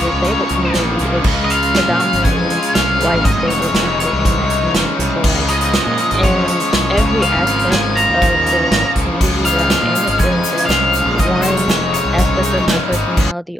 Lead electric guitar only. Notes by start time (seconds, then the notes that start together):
Already playing: C#5
1.44 D#5
1.51 F5
2.24 G#5
2.75 F5
3.24 D#5
3.48 C#5
3.99 C#5
5.49 D#5
6.24 C#5
7.22 F5
7.71 G#5
7.95 A#5
9.45 F5
10.19 G#5
10.66 F5
11.20 D#5
11.42 C#5
11.94 C#5